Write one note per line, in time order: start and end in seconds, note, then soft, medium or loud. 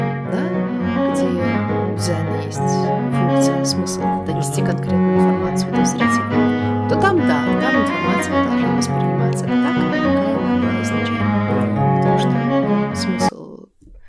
0.24 0.68 B2 medium
0.24 0.69 F#3 medium
0.53 0.66 D#3 soft
0.53 0.66 F#3 soft
0.53 0.66 B3 medium
0.67 0.81 B3 medium
0.81 1.24 F#2 medium
0.81 0.98 A#3 medium
0.96 1.26 C#4 medium
1.11 1.23 D#3 soft
1.11 1.24 F#3 soft
1.11 1.24 B3 medium
1.25 1.39 B3 medium
1.39 1.82 G#2 medium
1.39 1.56 A#3 medium
1.54 1.82 G#3 medium
1.68 1.81 D#3 medium
1.68 1.81 G#3 medium
1.68 1.82 B3 medium
1.82 1.88 F#3 medium
1.96 2.39 G#2 medium
1.96 2.38 D#3 medium
2.25 2.38 D#3 soft
2.25 2.39 G#3 soft
2.25 2.39 B3 soft
2.55 2.98 C#3 medium
2.55 3.00 F#3 medium
2.84 2.96 F#3 medium
2.84 2.96 G#3 medium
2.84 2.97 C#4 medium
2.99 3.12 B3 medium
3.12 3.55 C#3 medium
3.12 3.26 A#3 medium
3.28 3.67 C#4 medium
3.41 3.54 F3 soft
3.41 3.54 G#3 soft
3.41 3.54 C#4 soft
3.70 4.13 F#2 soft
3.70 4.24 F#3 medium
4.00 4.12 F#3 medium
4.00 4.13 A#3 medium
4.00 4.13 C#4 medium
4.28 4.72 C#3 medium
4.58 4.70 F#3 medium
4.58 4.71 A#3 medium
4.58 4.71 C#4 medium
4.86 5.30 F#2 medium
4.86 5.70 F#3 medium
5.16 5.29 F#3 medium
5.16 5.29 A#3 medium
5.16 5.29 C#4 medium
5.44 5.88 C#3 medium
5.72 5.87 F#3 medium
5.72 5.87 A#3 medium
5.72 5.85 B3 medium
5.72 5.87 C#4 medium
6.00 6.46 G#2 medium
6.00 6.14 A#3 loud
6.31 6.44 D#3 medium
6.31 6.45 G#3 medium
6.31 6.85 B3 medium
6.31 6.45 B3 medium
6.61 7.03 G#2 medium
6.90 7.02 D#3 medium
6.90 7.03 G#3 soft
6.90 7.03 B3 medium
7.18 7.60 B2 medium
7.18 7.58 B3 loud
7.46 7.59 D#3 medium
7.46 7.59 F#3 medium
7.46 7.59 B3 medium
7.61 7.76 D#4 medium
7.74 8.17 F#2 medium
7.74 7.92 C#4 medium
7.90 8.20 F4 medium
8.03 8.16 D#3 soft
8.03 8.16 F#3 medium
8.03 8.16 B3 medium
8.19 8.32 D#4 medium
8.32 8.75 F#2 medium
8.32 8.46 C#4 medium
8.48 8.79 B3 medium
8.60 8.73 C#3 medium
8.60 8.73 F#3 medium
8.60 8.74 A#3 medium
8.77 8.90 A#3 medium
8.89 9.17 C#3 medium
8.89 9.31 F#3 medium
9.18 9.31 C#3 medium
9.18 9.31 F#3 medium
9.18 9.32 A#3 medium
9.46 9.76 B2 medium
9.46 9.93 B3 loud
9.76 9.89 D#3 medium
9.76 9.89 F#3 medium
9.76 9.89 B3 medium
9.92 10.07 D#4 medium
10.04 10.47 F#2 medium
10.04 10.35 C#4 medium
10.34 10.47 D#3 medium
10.34 10.47 F#3 soft
10.34 10.47 B3 medium
10.34 10.64 B3 medium
10.62 11.05 G#2 medium
10.62 11.22 A#3 medium
10.91 11.04 D#3 medium
10.91 11.04 G#3 soft
10.91 11.05 B3 medium
11.20 11.63 G#2 medium
11.20 11.64 G#3 medium
11.48 11.61 D#3 medium
11.48 11.61 G#3 medium
11.48 11.61 B3 medium
11.76 12.19 C#3 medium
11.76 12.23 F#3 medium
12.05 12.18 F#3 medium
12.05 12.19 G#3 medium
12.05 12.19 C#4 medium
12.21 12.36 B3 medium
12.32 12.76 C#3 medium
12.32 12.50 A#3 medium
12.50 12.63 C#4 medium
12.63 12.76 F3 medium
12.63 12.76 G#3 medium
12.63 12.91 G#3 medium
12.63 12.76 C#4 soft
12.91 13.29 F#2 medium
12.91 13.29 A#3 medium
13.20 13.29 F#3 medium
13.20 13.29 A#3 medium
13.20 13.29 C#4 medium